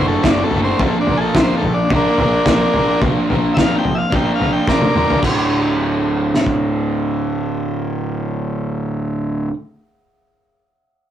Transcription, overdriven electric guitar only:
Already playing: A2 D4
0.00 D3 A3 F#4
0.25 D2 A2 D3 A3 F#4
0.38 A3 F#4
0.42 D3
0.51 A2 D3 A3
0.56 F#4
0.65 A3 F#4
0.70 D3
0.78 A#2 F3 A#3 D4 F4 A#4
1.07 A#3 D4 F4
1.12 A#4
1.35 A#2 F3 A#3 D4 F4
1.39 A#4
1.48 D4 F4 A#4
1.52 A#3
1.64 muted overdriven electric guitar stroke
1.91 A#3 D4 F4 A#4
2.05 D4 F4 A#4
2.09 A#3
2.18 A#3 D4 F4
2.22 A#4
2.45 A#2 F3 A#3 D4 F4
2.49 A#4
2.60 D4 F4 A#4
2.64 A#3
2.73 A#3 D4 F4 A#4
2.88 D4 F4 A#4
2.93 A#3
3.01 A#2 F3 A#3 D4 F4
3.06 A#4
3.29 A#3 D4 F4 A#4
3.57 A#2 F3 A#3 D4 F4
3.61 A#4
3.70 D4 F4 A#4
3.74 A#3
3.85 muted overdriven electric guitar stroke
4.10 A#3 D4 F4
4.15 A#4
4.25 D4 F4 A#4
4.29 A#3
4.40 A#3 D4 F4 A#4
4.68 A#2 F3 A#3 D4 F4 A#4
4.80 D4 F4 A#4
4.84 A#3
4.93 A#3 D4 F4
4.97 A#4
5.06 D4 F4 A#4
5.11 A#3
5.20 D2 A2 D3 A3
5.25 F#4

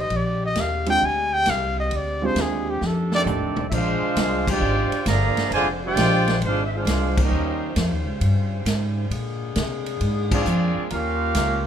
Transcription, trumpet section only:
3.14 C4 G4 A4 D5
3.69 E5
3.74 D4 G#4 C5 F5
4.50 F4 C5 D5 G5
5.09 G#4 D5 F5 A#5
5.54 F4 C5 D5 G#5
5.86 F4 C5 D5 G5
6.46 D4 G#4 C5 F5
6.65 E5
6.77 D4 G#4 C5 F5
7.24 C#4 G4 A#4 D#5
10.32 C4 F4 G#4 D5
10.92 C#4 G4 A#4 F5

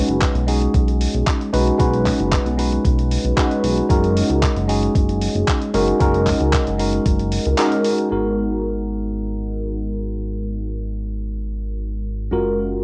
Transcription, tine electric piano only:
Already playing: G#3 C#4 D#4 F#4 B4
0.46 G#3 C#4 D#4 F#4 G#4
1.53 G#3 C#4 D#4 F#4 B4
1.78 G#3 C#4 D#4 F#4 B4
2.57 G#3 C#4 D#4 F#4 B4
3.37 G#3 C#4 D#4 F#4 B4
3.89 G#3 C#4 D#4 F#4 A#4
4.68 G#3 C#4 D#4 F#4 G#4
5.74 G#3 C#4 D#4 F#4 A#4
5.99 G#3 C#4 D#4 F#4 A#4
6.78 G#3 C#4 D#4 F#4 A#4
7.58 G#3 C#4 D#4 F#4 A#4
8.10 G#3 B3 D#4 F#4 A#4
12.31 G#3 C#4 F4 F#4 A#4

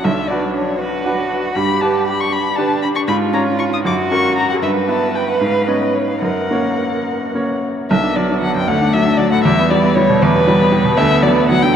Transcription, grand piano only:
0.05 B1
0.30 D4 F#4 B4
1.06 D4 F#4 B4
1.56 G2
1.81 D4 G4 B4
2.57 D4 G4 B4
3.08 G#2
3.33 C#4 F4 C#5
3.85 F#2
4.11 C#4 F#4 A#4
4.62 G2
4.88 B3 E4 B4
5.41 G#2
5.67 B3 C#4 C#5
6.22 F#2
6.51 A#3 C#4 C#5
7.35 A#3 C#4 C#5
7.91 B1
8.03 D4
8.17 F#3
8.30 D4
8.42 F#3
8.55 F#2
8.68 D2
8.81 D4
8.94 F#3
9.06 D4
9.19 F#3
9.31 A2
9.45 E2
9.58 B3
9.71 G3
9.84 B3
9.97 G3
10.09 B2
10.22 E2
10.35 B3
10.47 G3
10.60 B3
10.72 G3
10.85 B2
10.97 D2
11.10 B3
11.23 F#3
11.36 B3
11.49 F#3
11.63 D3

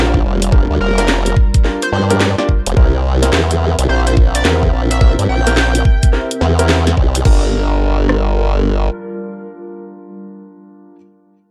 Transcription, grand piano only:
Already playing: D4 F4 G4 A#4
0.52 D4 F4 G4 A#4
0.98 D4 F4 G4 A#4
1.65 D4 F4 G4 A#4
2.11 D4 F4 G4 A#4
2.38 D4 F4 G4 D5
2.77 C4 E4 G4 A#4
3.22 C4 E4 G4 A#4
3.89 C4 E4 G4 C5
4.45 C4 E4 G4 A#4
5.01 C4 E4 G4 A#4
5.47 C4 E4 G4 A#4
6.13 C4 E4 G4 A#4
6.59 C4 E4 G4 A#4
7.25 D4 F4 G4 A#4

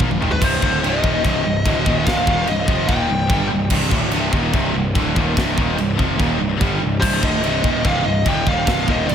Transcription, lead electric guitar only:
0.32 B4
0.44 C5
0.84 D#5
2.06 F5
2.49 D#5
2.88 G5
7.00 C5
7.24 D#5
7.86 F5
8.06 D#5
8.28 G5
8.48 F5
8.91 D#5
9.08 D5

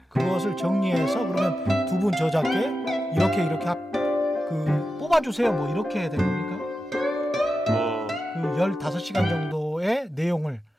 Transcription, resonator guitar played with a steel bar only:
0.20 C5
0.96 D5
1.37 E5
1.70 E5
2.13 F5
2.45 G5
2.87 E5
3.20 E5
3.31 F5
3.94 D5
6.19 C5
6.92 C#5
7.09 D5
7.34 E5
7.66 E5
8.09 F#5
9.15 G5

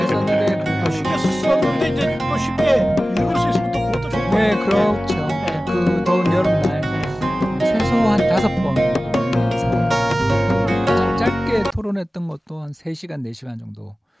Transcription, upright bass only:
0.08 G#1
0.28 G#1
0.67 G#1
1.62 F1
1.81 F1
2.20 F1
3.17 A#1
3.35 A#1
3.73 A#1
4.71 F#1
4.89 F#1
5.27 F#1
6.25 G#1
6.44 G#1
6.83 G#1
7.79 F1
7.98 F1
8.36 F1
9.32 A#1
9.62 A#1
10.19 G#1
10.87 F#1
11.16 F#1

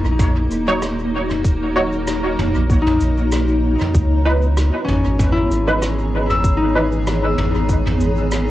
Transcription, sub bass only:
0.04 A#1
0.50 D#1
2.38 D#1
2.55 A#1
3.00 A#1
3.94 C#2
4.88 G#1
5.05 G#1
5.50 G#1
7.38 G#1
7.55 G#1
8.00 G#1

